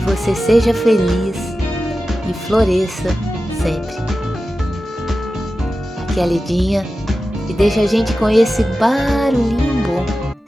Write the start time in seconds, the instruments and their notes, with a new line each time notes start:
Already playing: grand piano F#3 A#3 C4 F4 G#4, alto saxophone F#4
0.08 violin section D#4 D#5, alto saxophone G#4, muted clean electric guitar stroke, kick, snare, clap, high conga
0.23 fingered electric bass A#1, clean electric guitar F#3 C4 F4 A#4, violin section F4 F5, closed hi-hat
0.34 clean electric guitar F#3 C4 F4 A#4, violin section F#4 F#5, alto saxophone A#4, open hi-hat, low conga
0.47 fingered electric bass G#1, muted clean electric guitar stroke, closed hi-hat
0.59 fingered electric bass G#2, clean electric guitar F#3 C4 F4 A#4, alto saxophone A#4, kick, closed hi-hat, muted conga
0.73 violin section D#4 D#5, muted clean electric guitar stroke, snare, closed hi-hat
0.84 muted clean electric guitar stroke, open hi-hat
0.98 fingered electric bass G#1, clean electric guitar F#3 C4 F4 A#4, violin section F4 F5, closed hi-hat
1.09 grand piano F#3 A#3 C4 F4 G#4, kick, snare, clap, high conga
1.22 muted clean electric guitar stroke, closed hi-hat, high conga
1.34 fingered electric bass F1, clean electric guitar F#3 C4 F4 A#4, alto saxophone F4, open hi-hat, high conga
1.48 muted clean electric guitar stroke, closed hi-hat
1.58 fingered electric bass F#1, grand piano F#3 A#3 C#4 F4 A#4, clean electric guitar F#3 C#4 F4 C5, violin section D#4 D#5, kick, closed hi-hat, muted conga
1.72 muted clean electric guitar stroke, closed hi-hat
1.83 muted clean electric guitar stroke, open hi-hat
1.97 fingered electric bass F1, clean electric guitar F#3 C#4 F4 A#4, violin section F4 F5, closed hi-hat
2.09 violin section C#4 C#5, muted clean electric guitar stroke, kick, snare, clap, high conga
2.22 fingered electric bass F#1, clean electric guitar F#3 C#4 F4 A#4, violin section D#4 D#5, closed hi-hat
2.34 clean electric guitar F#3 C#4 F4 A#4, violin section F4 F5, open hi-hat, low conga
2.48 fingered electric bass F#1, muted clean electric guitar stroke, closed hi-hat
2.59 fingered electric bass F#2, clean electric guitar F#3 C#4 F4 C5, kick, closed hi-hat, muted conga
2.73 violin section F4 F5, muted clean electric guitar stroke, closed hi-hat
2.84 muted clean electric guitar stroke, open hi-hat, muted conga, low conga
2.97 fingered electric bass G#1, clean electric guitar F#3 C#4 F4 A#4, violin section D#4 D#5, closed hi-hat
3.09 fingered electric bass A#1, violin section F4 F5, kick, snare, clap, high conga
3.22 violin section F#4 F#5, muted clean electric guitar stroke, closed hi-hat, high conga
3.34 fingered electric bass E1, clean electric guitar F#3 C#4 F4 A#4, violin section F4 F5, open hi-hat, high conga
3.47 clean electric guitar F#3 C#4 F4 A#4, violin section D#4 D#5, closed hi-hat
3.58 fingered electric bass F1, grand piano F3 A3 C4 D#4 A4, clean electric guitar F3 C4 D#4 A4, alto saxophone F4, kick, closed hi-hat, muted conga
3.72 muted clean electric guitar stroke, closed hi-hat
3.83 alto saxophone F#4, muted clean electric guitar stroke, open hi-hat
3.97 fingered electric bass A1, clean electric guitar F3 C4 D#4 A4, closed hi-hat
4.08 alto saxophone A4, kick, snare, clap, high conga
4.22 fingered electric bass A1, clean electric guitar F3 C4 D#4 A4, closed hi-hat
4.33 clean electric guitar F3 C4 D#4 A4, alto saxophone F4, open hi-hat, low conga
4.47 fingered electric bass F1, muted clean electric guitar stroke, closed hi-hat
4.58 fingered electric bass F2, clean electric guitar F3 C4 D#4 A4, alto saxophone A4, kick, closed hi-hat, muted conga
4.72 muted clean electric guitar stroke, snare, closed hi-hat
4.83 muted clean electric guitar stroke, open hi-hat, muted conga
4.96 fingered electric bass F1, clean electric guitar F3 C4 D#4 A4, closed hi-hat
5.09 kick, snare, clap, high conga
5.22 muted clean electric guitar stroke, closed hi-hat, high conga
5.34 fingered electric bass F1, clean electric guitar F3 C4 D#4 A4, open hi-hat, high conga
5.47 muted clean electric guitar stroke, closed hi-hat
5.58 fingered electric bass F#1, clean electric guitar F#3 C#4 D#4 C5, grand piano F#3 A#3 C#4 D#4 A#4, alto saxophone F#4, kick, closed hi-hat, muted conga
5.71 muted clean electric guitar stroke, closed hi-hat
5.83 muted clean electric guitar stroke, open hi-hat
5.97 fingered electric bass F1, clean electric guitar F#3 C#4 D#4 A#4, closed hi-hat
6.09 muted clean electric guitar stroke, kick, snare, clap, high conga
6.22 fingered electric bass F#1, clean electric guitar F#3 C#4 D#4 A#4, closed hi-hat
6.34 clean electric guitar F#3 C#4 D#4 A#4, open hi-hat, low conga
6.47 fingered electric bass F#1, muted clean electric guitar stroke, closed hi-hat
6.59 fingered electric bass F#2, muted clean electric guitar stroke, kick, closed hi-hat, muted conga
6.72 muted clean electric guitar stroke, snare, closed hi-hat
6.83 clean electric guitar F#3 C#4 D#4 A#4, grand piano F4 C#5, open hi-hat, muted conga, low conga
6.97 fingered electric bass G#1, clean electric guitar F#3 C#4 D#4 A#4, closed hi-hat
7.08 fingered electric bass A#1, grand piano D#4 C5, kick, snare, clap, high conga
7.22 muted clean electric guitar stroke, closed hi-hat, high conga
7.33 fingered electric bass G1, clean electric guitar F#3 C#4 D#4 A#4, grand piano C#4 A#4, open hi-hat, high conga
7.47 clean electric guitar F#3 C#4 D#4 A#4, closed hi-hat
7.58 fingered electric bass G#1, grand piano F#3 A#3 B3 F4 G#4, clean electric guitar F#3 C4 F4 A#4, violin section F4 F5, tonewheel organ A#4 F5 G#5 C6, alto saxophone D#5, kick, closed hi-hat, muted conga
7.65 grand piano C4
7.72 muted clean electric guitar stroke, closed hi-hat
7.83 alto saxophone C5, muted clean electric guitar stroke, open hi-hat
7.97 fingered electric bass A#1, clean electric guitar F#3 C4 F4 A#4, violin section F#4 F#5, closed hi-hat
8.08 violin section D#4 D#5, kick, snare, clap, high conga
8.22 fingered electric bass A#1, clean electric guitar F#3 C4 F4 A#4, violin section F4 F5, closed hi-hat
8.33 clean electric guitar F#3 C4 F4 A#4, violin section F#4 F#5, alto saxophone C5, open hi-hat, low conga
8.47 fingered electric bass G#1, muted clean electric guitar stroke, closed hi-hat
8.58 fingered electric bass G#2, clean electric guitar F#3 C4 F4 A#4, kick, closed hi-hat, muted conga
8.72 violin section D#4 D#5, muted clean electric guitar stroke, snare, closed hi-hat
8.84 muted clean electric guitar stroke, open hi-hat, muted conga
8.97 fingered electric bass G#1, clean electric guitar F#3 C4 F4 A#4, violin section F4 F5, closed hi-hat
9.08 alto saxophone A#4, kick, snare, clap, high conga
9.21 muted clean electric guitar stroke, closed hi-hat, high conga
9.34 fingered electric bass C2, clean electric guitar F#3 C4 F4 A#4, alto saxophone G#4, open hi-hat, high conga
9.47 muted clean electric guitar stroke, closed hi-hat
9.57 fingered electric bass C#2, grand piano F3 G#3 C4 C#4 G#4, clean electric guitar C4 F4 G#4 D#5, violin section D#4 D#5, tonewheel organ G#5 C#6, kick, closed hi-hat, muted conga
9.71 muted clean electric guitar stroke, closed hi-hat
9.83 muted clean electric guitar stroke, open hi-hat
9.97 fingered electric bass C2, clean electric guitar C4 F4 G#4 C5, violin section F4 F5, closed hi-hat
10.08 violin section C#4 C#5, muted clean electric guitar stroke, kick, snare, clap, high conga
10.22 fingered electric bass C#2, violin section C4 C5, clean electric guitar C4 F4 G#4 C5, closed hi-hat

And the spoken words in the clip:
você seja feliz e floresça sempre. Aqui é a Lidinha e deixa a gente com esse barulhinho bom